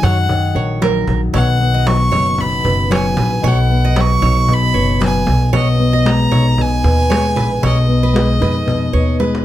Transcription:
Already playing: nylon-string guitar D#3 F#3 D#4 A#4
0.03 upright bass F#2, nylon-string guitar F#4, steel-string acoustic guitar C#5, violin F#5, cajon bass
0.18 cajon slap
0.29 nylon-string guitar D#3, cajon bass
0.44 cajon slap
0.55 upright bass A#1, nylon-string guitar A#4, steel-string acoustic guitar C#5, cajon slap
0.70 cajon slap
0.81 nylon-string guitar F#3, steel-string acoustic guitar A#4, cajon slap
0.95 cajon slap
1.07 upright bass A#1, cajon bass
1.22 cajon slap
1.33 upright bass B1, nylon-string guitar B2, steel-string acoustic guitar C#5, violin F#5, cajon bass
1.48 cajon slap
1.60 nylon-string guitar B3
1.74 steel-string acoustic guitar D#5
1.86 nylon-string guitar F#3, violin C#6, cajon slap
2.02 cajon slap
2.12 upright bass F#1, nylon-string guitar D#4, steel-string acoustic guitar C#5, cajon bass
2.38 nylon-string guitar B2, violin B5, cajon bass
2.53 cajon slap
2.64 upright bass F#1, nylon-string guitar B4, cajon bass
2.80 cajon slap
2.90 nylon-string guitar F#3, steel-string acoustic guitar C#5, violin G#5, cajon slap
3.05 cajon slap
3.17 upright bass A#1, steel-string acoustic guitar B4, cajon bass
3.32 cajon slap
3.42 upright bass B1, nylon-string guitar B2, steel-string acoustic guitar C#5, cajon bass
3.48 violin F#5
3.69 nylon-string guitar B3, cajon slap
3.85 steel-string acoustic guitar D#5
3.96 nylon-string guitar F#3, cajon slap
4.00 violin C#6
4.11 cajon slap
4.22 upright bass B1, nylon-string guitar D#4, steel-string acoustic guitar C#5, cajon bass
4.48 nylon-string guitar B2, cajon bass
4.53 violin B5
4.63 cajon slap
4.74 upright bass F#1, nylon-string guitar B4, steel-string acoustic guitar C#5, cajon slap
4.90 cajon slap
5.00 nylon-string guitar F#3, steel-string acoustic guitar B4, cajon slap
5.05 violin G#5
5.15 cajon slap
5.26 upright bass B1, nylon-string guitar B2, cajon bass
5.42 cajon slap
5.53 nylon-string guitar B2, steel-string acoustic guitar C#5, violin D#5, cajon bass
5.68 cajon slap
5.79 nylon-string guitar B3
5.93 steel-string acoustic guitar D#5
6.04 nylon-string guitar G#3, cajon slap
6.08 violin A#5
6.21 cajon slap
6.31 upright bass B1, nylon-string guitar D#4, steel-string acoustic guitar C#5, cajon bass
6.47 cajon slap
6.58 nylon-string guitar B2, violin G#5, cajon bass
6.72 cajon slap
6.84 upright bass D#2, nylon-string guitar B4, cajon bass
6.99 cajon slap
7.10 nylon-string guitar G#3, steel-string acoustic guitar C#5, cajon slap
7.25 cajon slap
7.36 upright bass A#1, steel-string acoustic guitar B4, cajon bass
7.52 cajon slap
7.62 upright bass B1, nylon-string guitar B2, steel-string acoustic guitar C#5, cajon bass
7.66 violin D#5
7.78 cajon slap
7.89 nylon-string guitar B3
8.03 steel-string acoustic guitar B4
8.13 nylon-string guitar G#3, cajon slap
8.31 cajon slap
8.40 upright bass F2, nylon-string guitar D#4, steel-string acoustic guitar B4, cajon bass
8.57 cajon slap
8.66 nylon-string guitar B2, cajon bass
8.83 cajon slap
8.93 upright bass D#2, nylon-string guitar B4, steel-string acoustic guitar C#5, cajon slap
9.09 cajon slap
9.19 nylon-string guitar G#3, steel-string acoustic guitar B4, cajon slap
9.35 cajon slap

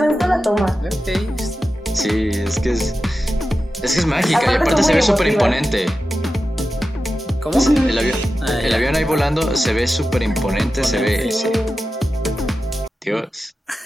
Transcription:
Already playing: ambient pad G4 C5 E5
0.10 synth stab C4 E4 A4, high tom
0.20 synth arpeggio sound A4, kick, snare
0.44 closed hi-hat
0.57 sub bass D2, synth arpeggio sound G3, snare
0.67 sub bass A1, synth arpeggio sound A3, kick, shaker
0.91 synth stab C4 E4 A4, closed hi-hat, mid tom, shaker
1.05 sub bass E1, shaker
1.14 synth arpeggio sound A3, kick, snare, shaker
1.28 sub bass A1, high tom
1.38 sub bass G1, synth arpeggio sound A3, closed hi-hat, shaker
1.51 shaker
1.62 kick, shaker
1.86 sub bass A1, synth arpeggio sound A3, closed hi-hat, shaker
1.99 high tom, shaker
2.09 synth arpeggio sound A3, kick, snare, shaker
2.23 sub bass E2
2.33 closed hi-hat, shaker
2.46 snare, shaker
2.56 sub bass A1, synth arpeggio sound A3, kick, shaker
2.70 high tom
2.80 synth arpeggio sound A3, synth stab C4 E4 A4, closed hi-hat, mid tom, shaker
2.93 sub bass E1, shaker
3.04 kick, snare, shaker
3.17 sub bass A1
3.27 sub bass G1, synth arpeggio sound A3, closed hi-hat, shaker
3.41 high tom, shaker
3.50 synth arpeggio sound A3, kick, shaker
3.75 closed hi-hat, shaker
3.88 synth stab C4 E4 A4, shaker
3.98 synth arpeggio sound A3, kick, snare, shaker
4.12 high tom
4.22 synth arpeggio sound A3, closed hi-hat, shaker
4.35 snare, shaker
4.46 sub bass A1, kick, shaker
4.69 synth arpeggio sound A3, synth stab C4 E4 A4, closed hi-hat, mid tom, shaker
4.82 sub bass E1, high tom, shaker
4.93 synth arpeggio sound A3, kick, snare, shaker
5.06 sub bass A1
5.16 sub bass G1, closed hi-hat, shaker
5.29 shaker
5.40 synth arpeggio sound A3, kick, shaker
5.53 high tom
5.64 sub bass A1, synth arpeggio sound A3, closed hi-hat, shaker
5.77 shaker
5.87 kick, snare, shaker
6.01 sub bass E2
6.11 synth arpeggio sound A3, closed hi-hat, shaker
6.24 snare, high tom, shaker
6.34 sub bass A1, synth arpeggio sound A3, kick, shaker
6.58 synth stab C4 E4 A4, closed hi-hat, mid tom, shaker
6.71 sub bass E1, shaker
6.82 synth arpeggio sound A3, kick, snare, shaker
6.95 sub bass A1, high tom
7.05 sub bass G1, synth arpeggio sound A3, closed hi-hat, shaker
7.19 shaker
7.29 kick, reverse cymbal, shaker
7.52 sub bass G1, closed hi-hat, shaker
7.66 synth stab C4 E4 A4, high tom, shaker
7.76 synth arpeggio sound A3, kick, snare, shaker
7.90 synth arpeggio sound E4
8.00 synth arpeggio sound G3, closed hi-hat, shaker
8.13 sub bass A1, synth arpeggio sound A4, snare, shaker
8.24 sub bass A1, synth arpeggio sound A3, kick, impact, shaker
8.37 shaker
8.47 synth stab C4 E4 A4, closed hi-hat, mid tom, shaker
8.60 sub bass E1, shaker
8.71 synth arpeggio sound A3, kick, snare, shaker
8.84 sub bass A1, high tom, shaker
8.94 sub bass G1, synth arpeggio sound A3, closed hi-hat, shaker
9.07 shaker
9.18 kick, shaker
9.32 shaker
9.41 sub bass A1, synth arpeggio sound A3, closed hi-hat, shaker
9.55 high tom, shaker
9.65 synth arpeggio sound A3, kick, snare, shaker
9.79 sub bass E2, closed hi-hat, shaker
9.89 closed hi-hat, shaker
10.02 shaker
10.12 sub bass A1, synth arpeggio sound A3, kick, shaker
10.25 high tom, shaker
10.36 synth arpeggio sound A3, synth stab C4 E4 A4, closed hi-hat, mid tom, shaker
10.49 sub bass E1, shaker
10.60 kick, snare, shaker
10.73 sub bass A1, shaker
10.83 sub bass G1, synth arpeggio sound A3, closed hi-hat, shaker
10.97 high tom, shaker
11.07 synth arpeggio sound A3, kick, shaker
11.20 shaker
11.31 closed hi-hat, shaker
11.44 synth stab C4 E4 A4, shaker
11.54 synth arpeggio sound A3, kick, snare, shaker
11.67 closed hi-hat, high tom, shaker
11.78 synth arpeggio sound A3, closed hi-hat, shaker
11.92 shaker
12.01 sub bass A1, kick, shaker
12.14 shaker
12.25 synth arpeggio sound A3, synth stab C4 E4 A4, closed hi-hat, mid tom, shaker
12.38 sub bass E1, high tom, shaker
12.48 synth arpeggio sound A3, kick, snare, shaker
12.62 sub bass A1, shaker
12.72 sub bass G1, closed hi-hat, shaker

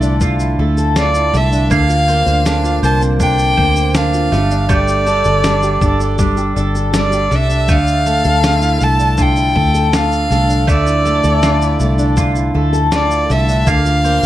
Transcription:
Already playing: fingered electric bass C2, nylon-string guitar D3 A3 E4 A4, mandolin A3 F4 A4 E5, violin D5
0.02 nylon-string guitar D4, shaker
0.21 nylon-string guitar D3, mandolin F4, kick, shaker
0.40 nylon-string guitar E4, shaker
0.59 fingered electric bass D2, nylon-string guitar A3, mandolin A4
0.77 nylon-string guitar A4, shaker
0.96 nylon-string guitar D3, mandolin F4, violin D5, snare, shaker
1.15 nylon-string guitar E4, shaker
1.34 fingered electric bass C2, nylon-string guitar A3, mandolin A4, violin E5, snare, shaker
1.52 nylon-string guitar D4, shaker
1.71 fingered electric bass D2, nylon-string guitar D3, mandolin A#3 F5, violin F5, kick, shaker
1.89 nylon-string guitar F4, shaker
2.08 nylon-string guitar A#3, mandolin C5, shaker
2.26 fingered electric bass D2, nylon-string guitar C5, shaker
2.45 nylon-string guitar D3, mandolin D4, snare, shaker
2.64 nylon-string guitar F4, shaker
2.83 fingered electric bass C2, nylon-string guitar A#3, mandolin C5, violin A5, shaker
3.02 nylon-string guitar C4, shaker
3.20 nylon-string guitar D3, mandolin D4, violin G5, kick, shaker
3.39 nylon-string guitar F4, shaker
3.57 fingered electric bass D2, nylon-string guitar A#3, mandolin C5, kick
3.76 nylon-string guitar C5, shaker
3.95 nylon-string guitar D3, mandolin D4, violin F5, snare, shaker
4.14 nylon-string guitar F4, shaker
4.32 fingered electric bass G1, nylon-string guitar G3, mandolin A3, snare, shaker
4.51 nylon-string guitar D4, shaker
4.69 nylon-string guitar G3, mandolin A3 G5, violin D5, kick, shaker
4.88 nylon-string guitar G4, shaker
5.07 nylon-string guitar D4, mandolin A4, shaker
5.24 fingered electric bass G1, nylon-string guitar A4, shaker
5.44 nylon-string guitar G3, mandolin D4, snare, shaker
5.63 nylon-string guitar G4, shaker
5.81 fingered electric bass G1, nylon-string guitar D4, mandolin A4, kick, shaker
6.00 nylon-string guitar D4, shaker
6.19 nylon-string guitar G3, mandolin D4, kick, shaker
6.37 nylon-string guitar G4, shaker
6.56 fingered electric bass G1, nylon-string guitar D4, mandolin A4, shaker
6.75 nylon-string guitar A4, shaker
6.94 nylon-string guitar G3, mandolin D4, violin D5, snare, shaker
7.12 nylon-string guitar G4, shaker
7.31 fingered electric bass C2, nylon-string guitar D4, mandolin A4, snare, shaker
7.35 violin E5
7.50 nylon-string guitar D4, shaker
7.68 fingered electric bass D2, nylon-string guitar D3, mandolin A3, violin F5, kick, shaker
7.87 shaker
8.06 nylon-string guitar A3, mandolin A4, shaker
8.24 fingered electric bass D2, nylon-string guitar A4, shaker
8.43 nylon-string guitar D3, mandolin F4, snare, shaker
8.62 nylon-string guitar E4, shaker
8.81 fingered electric bass C2, nylon-string guitar A3, mandolin A4, violin A5, shaker
8.99 nylon-string guitar D4, shaker
9.18 nylon-string guitar D3, mandolin F4, kick, shaker
9.22 violin G5
9.36 nylon-string guitar E4, shaker
9.55 fingered electric bass D2, nylon-string guitar A3, mandolin A4, kick
9.75 nylon-string guitar A4, shaker
9.92 nylon-string guitar D3, mandolin F4, snare, shaker
9.97 violin F5
10.12 shaker
10.30 fingered electric bass C2, nylon-string guitar A3, mandolin A4, snare, shaker
10.48 nylon-string guitar D4, shaker
10.67 fingered electric bass D2, nylon-string guitar D3, mandolin A3 E5, violin D5, kick, shaker
10.86 nylon-string guitar E4, shaker
11.05 nylon-string guitar A3, mandolin A4, shaker
11.24 fingered electric bass D2, nylon-string guitar A4, shaker
11.43 nylon-string guitar D3, mandolin F4, snare, shaker
11.61 nylon-string guitar E4, shaker
11.80 fingered electric bass C2, nylon-string guitar A3, mandolin A4, shaker
11.99 nylon-string guitar D4, shaker
12.17 nylon-string guitar D3, mandolin F4, kick, shaker
12.36 nylon-string guitar E4, shaker
12.54 fingered electric bass D2, nylon-string guitar A3, mandolin A4
12.73 nylon-string guitar A4, shaker
12.91 nylon-string guitar D3, mandolin F4, violin D5, snare, shaker
13.10 nylon-string guitar E4, shaker
13.29 fingered electric bass C2, nylon-string guitar A3, mandolin A4, violin E5, snare, shaker
13.48 nylon-string guitar D4, shaker
13.67 fingered electric bass D2, nylon-string guitar D3, mandolin A#3 F5, violin F5, kick, shaker
13.86 nylon-string guitar F4, shaker
14.04 nylon-string guitar A#3, mandolin C5, shaker
14.23 shaker

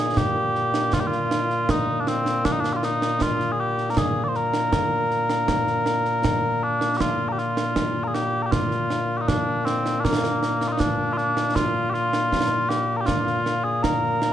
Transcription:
Already playing: bagpipes A#2 A#3 G#4
0.17 bagpipes G4, concert bass drum, snare
0.55 snare
0.74 snare
0.93 bagpipes F4, concert bass drum, snare
1.00 bagpipes G4
1.07 bagpipes F4
1.12 snare
1.31 snare
1.50 snare
1.69 bagpipes D#4, concert bass drum, snare
2.00 bagpipes D4
2.07 bagpipes C4, snare
2.26 snare
2.45 bagpipes D4, concert bass drum, snare
2.52 bagpipes D#4
2.60 bagpipes D4
2.64 snare
2.73 bagpipes F4 G4
2.83 bagpipes D#4, snare
3.02 snare
3.21 bagpipes F4, concert bass drum, snare
3.40 snare
3.52 bagpipes G#4
3.60 bagpipes G4
3.78 snare
3.90 bagpipes A#4
3.97 bagpipes G#4, concert bass drum, snare
4.24 bagpipes D5
4.28 bagpipes C5
4.35 bagpipes A#4, snare
4.54 snare
4.73 concert bass drum, snare
5.11 snare
5.30 snare
5.48 concert bass drum, snare
5.67 snare
5.86 snare
6.05 snare
6.24 concert bass drum, snare
6.63 bagpipes D4
6.81 snare
6.97 bagpipes F4 G4, concert bass drum, snare
7.29 bagpipes G4 A#4
7.38 bagpipes F4, snare
7.57 snare
7.76 concert bass drum, snare
8.04 bagpipes G#4 A#4
8.14 bagpipes G4, snare
8.42 bagpipes G4 A#4
8.52 bagpipes F4, concert bass drum, snare
8.71 snare
8.90 snare
9.17 bagpipes D#4 G4
9.28 bagpipes D4, concert bass drum, snare
9.65 bagpipes C4, snare
9.86 snare
10.00 bagpipes A#3 D4
10.05 concert bass drum, snare
10.24 snare
10.43 snare
10.61 snare
10.68 bagpipes D#4 F4
10.80 bagpipes D4, concert bass drum, snare
11.13 bagpipes F4
11.17 bagpipes D4, snare
11.37 snare
11.55 bagpipes F4, concert bass drum, snare
11.90 bagpipes F4 G4
11.95 snare
12.13 snare
12.32 concert bass drum, snare
12.69 bagpipes G4, snare
12.97 bagpipes A#4
13.01 bagpipes G4
13.06 bagpipes F4, concert bass drum, snare
13.27 snare
13.46 snare
13.64 bagpipes G#4
13.83 bagpipes A#4, concert bass drum, snare
14.22 snare

